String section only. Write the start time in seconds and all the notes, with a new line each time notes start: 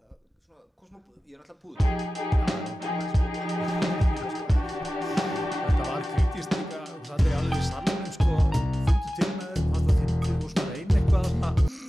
1.78 F3 D#4 G4 G#4
2.14 F3 D#4 G4 G#4
2.81 F3 D#4 G4 G#4
3.16 F3 D#4 G4 G#4
4.48 E3 D4 F#4 G4